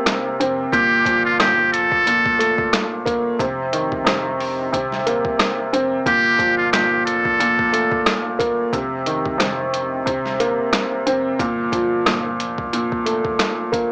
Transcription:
0.00 0.73 C3 medium
0.00 0.73 A#3 medium
0.06 cross-stick loud
0.06 snare loud
0.06 closed hi-hat medium
0.40 0.66 F1 medium
0.40 0.73 C4 medium
0.40 closed hi-hat medium
0.73 1.75 G1 loud
0.73 1.39 A#2 loud
0.73 1.22 G4 loud
0.73 kick loud
0.73 closed hi-hat medium
1.06 3.39 F3 medium
1.06 kick medium
1.06 closed hi-hat medium
1.25 1.38 F4 medium
1.40 2.05 A#2 medium
1.40 1.70 G4 medium
1.40 cross-stick medium
1.40 snare loud
1.40 closed hi-hat medium
1.72 2.55 F1 medium
1.72 2.88 A4 medium
1.72 closed hi-hat medium
1.92 kick medium
2.07 3.40 A#2 medium
2.07 closed hi-hat loud
2.26 kick medium
2.39 3.39 A3 medium
2.39 closed hi-hat medium
2.58 2.70 G1 medium
2.58 kick loud
2.73 cross-stick loud
2.73 snare loud
2.73 closed hi-hat medium
3.05 3.33 D#1 loud
3.05 3.39 A#3 loud
3.05 kick medium
3.05 closed hi-hat medium
3.39 4.69 F1 loud
3.39 4.03 C3 medium
3.39 kick loud
3.39 closed hi-hat medium
3.73 4.73 D#3 medium
3.73 closed hi-hat medium
3.92 kick medium
4.05 4.71 C3 medium
4.05 cross-stick medium
4.05 snare loud
4.05 closed hi-hat medium
4.41 open hi-hat medium
4.73 5.26 D#1 loud
4.73 6.06 C3 medium
4.73 kick medium
4.73 closed hi-hat loud
4.92 snare soft
5.06 6.06 A#3 medium
5.06 closed hi-hat medium
5.25 kick loud
5.39 cross-stick loud
5.39 snare loud
5.39 closed hi-hat medium
5.73 5.99 F1 medium
5.73 6.06 C4 medium
5.73 closed hi-hat medium
6.06 7.08 G1 loud
6.06 6.72 A#2 loud
6.06 6.56 G4 loud
6.06 kick loud
6.06 closed hi-hat loud
6.39 8.73 F3 medium
6.39 kick medium
6.39 closed hi-hat medium
6.57 6.71 F4 medium
6.72 7.38 A#2 medium
6.72 7.03 G4 medium
6.72 cross-stick medium
6.72 snare loud
6.72 closed hi-hat medium
7.05 7.88 F1 medium
7.05 8.21 A4 medium
7.05 closed hi-hat medium
7.25 kick medium
7.40 8.73 A#2 medium
7.40 closed hi-hat loud
7.59 kick medium
7.72 8.73 A3 medium
7.72 closed hi-hat medium
7.92 8.03 G1 loud
7.92 kick loud
8.06 cross-stick loud
8.06 snare loud
8.06 closed hi-hat medium
8.39 8.66 D#1 loud
8.39 8.72 A#3 medium
8.39 kick medium
8.39 closed hi-hat medium
8.73 10.02 F1 loud
8.73 9.37 C3 medium
8.73 kick loud
8.73 closed hi-hat medium
9.06 10.06 D#3 medium
9.06 closed hi-hat medium
9.25 kick medium
9.38 10.04 C3 medium
9.38 cross-stick medium
9.38 snare loud
9.38 closed hi-hat medium
9.74 closed hi-hat medium
10.06 10.59 D#1 loud
10.06 11.39 C3 medium
10.06 kick medium
10.06 closed hi-hat loud
10.25 snare soft
10.40 11.40 A#3 medium
10.40 closed hi-hat medium
10.73 cross-stick loud
10.73 snare loud
10.73 closed hi-hat medium
11.06 11.33 F1 medium
11.06 11.40 C4 medium
11.06 closed hi-hat medium
11.39 12.41 G1 loud
11.39 12.05 A#2 loud
11.39 kick loud
11.39 closed hi-hat medium
11.72 13.91 F3 medium
11.72 kick medium
11.72 closed hi-hat medium
12.06 12.72 A#2 medium
12.06 cross-stick medium
12.06 snare loud
12.06 closed hi-hat medium
12.40 13.21 F1 medium
12.40 closed hi-hat medium
12.58 kick medium
12.73 13.91 A#2 loud
12.73 closed hi-hat loud
12.92 kick medium
13.06 13.91 A3 medium
13.06 closed hi-hat medium
13.25 13.36 G1 medium
13.25 kick medium
13.39 cross-stick loud
13.39 snare loud
13.39 closed hi-hat medium
13.72 13.91 D#1 loud
13.72 13.91 A#3 medium
13.72 kick medium
13.72 closed hi-hat medium

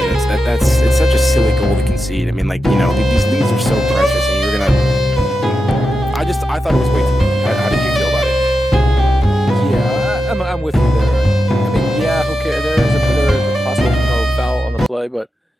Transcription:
0.00 0.15 A#4 medium
0.11 0.58 C2 medium
0.11 0.39 G#4 medium
0.37 0.62 A#4 medium
0.61 1.59 C2 medium
0.61 2.10 C5 medium
0.61 frame drum medium
0.87 frame drum medium
1.13 frame drum medium
1.38 frame drum medium
1.63 1.88 C2 medium
1.63 frame drum medium
1.89 2.11 G1 medium
2.15 2.37 A#1 medium
2.40 2.63 C2 medium
2.64 3.12 C2 loud
2.64 2.92 B4 medium
2.64 frame drum medium
2.90 3.44 C5 medium
2.90 frame drum medium
3.16 3.64 G2 medium
3.16 frame drum medium
3.41 3.65 B4 medium
3.41 frame drum medium
3.66 4.63 C2 medium
3.66 3.92 C5 medium
3.66 frame drum medium
3.91 4.44 D5 loud
4.43 4.60 D#5 medium
4.60 4.69 D5 medium
4.67 5.15 C2 loud
4.67 5.17 C5 medium
4.67 frame drum medium
5.16 5.66 G2 medium
5.16 5.45 B4 medium
5.16 frame drum medium
5.42 5.69 G#4 medium
5.42 frame drum medium
5.68 6.66 C2 medium
5.68 5.78 G4 medium
5.68 frame drum medium
5.76 5.86 G#4 medium
5.84 5.93 G4 medium
5.91 6.04 G#4 medium
6.02 6.12 G4 medium
6.10 6.21 G#4 medium
6.20 6.46 G4 medium
6.69 7.18 C2 loud
6.69 7.21 B4 medium
6.69 frame drum medium
6.95 frame drum medium
7.20 7.68 G2 medium
7.20 7.48 C5 medium
7.20 frame drum medium
7.46 7.74 D5 medium
7.46 frame drum medium
7.71 8.69 C2 medium
7.71 7.97 D#5 medium
7.71 frame drum medium
7.96 8.24 D5 medium
8.23 8.74 C5 medium
8.72 9.20 C2 loud
8.72 9.00 G#4 medium
8.72 frame drum medium
8.97 9.23 G4 medium
8.97 frame drum medium
9.22 9.71 G2 medium
9.22 9.51 G#4 medium
9.22 frame drum medium
9.47 9.73 B4 medium
9.47 frame drum medium
9.73 10.71 C2 medium
9.73 10.46 C5 medium
9.73 frame drum medium
10.74 11.23 C2 medium
10.74 11.03 B4 medium
10.74 frame drum medium
10.99 11.09 C5 medium
10.99 frame drum medium
11.08 11.14 B4 medium
11.13 11.50 C5 medium
11.25 11.73 G2 medium
11.25 frame drum medium
11.48 11.77 B4 medium
11.48 frame drum medium
11.75 12.73 C2 medium
11.75 12.00 C5 medium
11.75 frame drum medium
12.01 12.53 D5 medium
12.52 12.79 D#5 medium
12.77 13.25 C2 loud
12.77 13.30 D5 medium
12.77 frame drum medium
13.03 frame drum medium
13.28 13.76 G2 medium
13.28 13.56 C5 medium
13.28 frame drum medium
13.55 13.82 D5 medium
13.78 14.76 C2 medium
13.78 13.87 D#5 medium
13.78 frame drum medium
13.85 13.95 F5 medium
13.93 14.55 D#5 medium
14.79 14.86 C2 loud
14.79 14.86 B4 medium
14.79 frame drum medium

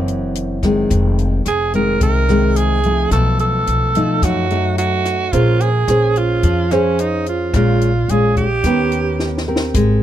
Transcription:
0.00 0.87 F#1 medium
0.00 0.88 F#2 medium
0.00 0.58 E3 medium
0.00 0.59 A#3 soft
0.00 0.59 C4 medium
0.08 closed hi-hat soft
0.35 closed hi-hat soft
0.63 1.42 D#3 soft
0.63 1.42 G#3 medium
0.63 1.42 C4 medium
0.63 kick soft
0.63 cross-stick medium
0.63 closed hi-hat soft
0.90 1.42 F1 medium
0.90 1.99 F2 soft
0.90 kick medium
0.90 closed hi-hat soft
1.19 closed hi-hat soft
1.46 1.97 F1 medium
1.46 1.73 G#4 medium
1.46 cross-stick medium
1.46 closed hi-hat soft
1.73 2.25 D#3 medium
1.73 2.25 G#3 medium
1.73 2.25 C4 medium
1.73 2.00 A#4 medium
1.73 closed hi-hat soft
2.01 3.08 C2 medium
2.01 3.09 C3 medium
2.01 2.58 A#4 medium
2.01 kick soft
2.01 closed hi-hat soft
2.29 2.80 D#3 medium
2.29 2.80 G#3 medium
2.29 2.80 C4 medium
2.29 cross-stick medium
2.29 closed hi-hat soft
2.56 3.12 G#4 medium
2.56 closed hi-hat soft
2.83 3.91 F3 medium
2.83 3.91 A3 medium
2.83 3.91 D#4 medium
2.83 closed hi-hat soft
3.11 3.63 B1 medium
3.11 4.20 B2 soft
3.11 3.38 A4 medium
3.11 kick medium
3.11 cross-stick medium
3.11 closed hi-hat soft
3.39 4.26 A4 medium
3.39 closed hi-hat soft
3.67 4.18 B1 medium
3.67 closed hi-hat soft
3.95 4.46 F3 medium
3.95 4.46 A3 soft
3.95 4.46 D#4 medium
3.95 closed hi-hat soft
4.22 5.29 F#2 medium
4.22 5.31 F#2 soft
4.22 4.77 F#4 medium
4.22 kick medium
4.22 cross-stick medium
4.22 closed hi-hat soft
4.50 5.29 A3 medium
4.50 5.29 D#4 medium
4.50 closed hi-hat soft
4.78 5.35 F#4 medium
4.78 closed hi-hat soft
5.05 cross-stick medium
5.05 closed hi-hat soft
5.33 5.84 A#1 medium
5.33 6.41 A#3 soft
5.33 5.68 C#4 soft
5.33 5.63 F4 medium
5.33 5.69 G#4 soft
5.33 5.69 C5 medium
5.33 kick medium
5.33 closed hi-hat soft
5.60 6.19 G#4 medium
5.60 closed hi-hat soft
5.88 6.39 A#1 medium
5.88 6.67 C#4 soft
5.88 6.67 G#4 medium
5.88 6.67 C5 medium
5.88 cross-stick medium
5.88 closed hi-hat soft
6.16 6.73 F4 medium
6.16 closed hi-hat soft
6.43 7.50 F2 medium
6.43 7.51 F3 medium
6.43 kick medium
6.43 closed hi-hat soft
6.71 7.52 C#4 medium
6.71 7.02 C#4 medium
6.71 7.52 G#4 medium
6.71 7.52 C5 medium
6.71 cross-stick medium
6.71 closed hi-hat soft
6.99 7.27 D#4 medium
6.99 closed hi-hat soft
7.26 7.53 F4 medium
7.26 closed hi-hat soft
7.53 8.05 A#1 loud
7.53 8.62 A#2 medium
7.53 7.90 G#3 soft
7.53 7.90 C#4 medium
7.53 7.90 F4 medium
7.53 8.12 F4 medium
7.53 kick medium
7.53 cross-stick medium
7.53 closed hi-hat soft
7.81 closed hi-hat soft
8.08 8.60 A#1 medium
8.08 8.45 G#3 medium
8.08 8.45 C#4 soft
8.08 8.46 F4 medium
8.08 8.37 G#4 medium
8.08 closed hi-hat soft
8.37 9.44 G4 medium
8.37 kick soft
8.37 closed hi-hat soft
8.64 9.71 D#2 medium
8.64 9.73 D#3 soft
8.64 9.43 B3 soft
8.64 9.44 C#4 soft
8.64 9.44 G4 medium
8.64 kick medium
8.64 cross-stick medium
8.64 closed hi-hat soft
8.92 closed hi-hat soft
9.20 snare soft
9.38 snare soft
9.48 10.02 C4 soft
9.48 10.02 G4 soft
9.48 10.02 A#4 medium
9.56 snare medium
9.74 10.02 G#1 medium
9.74 10.02 G#3 soft
9.74 kick medium
9.74 closed hi-hat medium

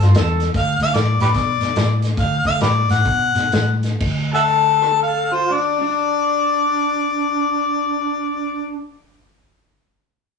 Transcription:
0.00 0.12 G2 medium
0.00 0.15 F4 medium
0.00 snare soft
0.00 closed hi-hat medium
0.14 0.48 E2 medium
0.14 0.47 A4 loud
0.14 snare loud
0.14 closed hi-hat medium
0.40 snare soft
0.40 closed hi-hat medium
0.54 0.76 D2 loud
0.54 0.80 F5 medium
0.54 kick loud
0.54 snare soft
0.54 closed hi-hat medium
0.80 0.92 D2 medium
0.80 0.98 F5 medium
0.80 snare soft
0.80 closed hi-hat medium
0.94 1.16 A2 medium
0.94 1.20 D5 medium
0.94 snare loud
0.94 closed hi-hat loud
1.20 1.32 A2 medium
1.20 1.28 G4 medium
1.20 1.30 B4 medium
1.20 2.01 D5 medium
1.20 snare soft
1.20 closed hi-hat medium
1.34 1.56 B2 loud
1.34 kick medium
1.34 snare soft
1.34 closed hi-hat medium
1.60 1.73 B2 medium
1.60 snare soft
1.60 closed hi-hat medium
1.76 2.10 A2 medium
1.76 snare loud
1.76 closed hi-hat medium
2.02 snare soft
2.02 closed hi-hat medium
2.17 2.40 D2 loud
2.17 2.45 F5 medium
2.17 kick loud
2.17 snare soft
2.17 closed hi-hat medium
2.45 2.58 D2 medium
2.45 2.61 F5 medium
2.45 kick medium
2.45 snare soft
2.45 closed hi-hat medium
2.60 2.84 A2 medium
2.60 2.70 G4 medium
2.60 2.68 B4 medium
2.60 2.89 D5 medium
2.60 snare loud
2.60 closed hi-hat medium
2.89 3.03 A2 medium
2.89 3.81 F#5 medium
2.89 snare soft
2.89 closed hi-hat medium
3.05 3.30 B2 medium
3.05 kick loud
3.05 closed hi-hat medium
3.35 3.49 B2 medium
3.35 snare soft
3.35 closed hi-hat medium
3.52 3.92 A2 medium
3.52 snare loud
3.52 closed hi-hat medium
3.83 snare soft
3.83 closed hi-hat medium
4.00 8.29 D2 loud
4.00 kick loud
4.00 crash medium
4.33 5.29 A4 loud
4.33 4.42 E5 medium
4.33 4.41 F#5 medium
4.33 4.99 A5 loud
4.82 cross-stick medium
5.03 5.36 F5 medium
5.32 5.49 F4 medium
5.32 5.55 C5 medium
5.50 5.80 D4 medium
5.50 8.76 D5 medium
5.81 8.74 D4 medium

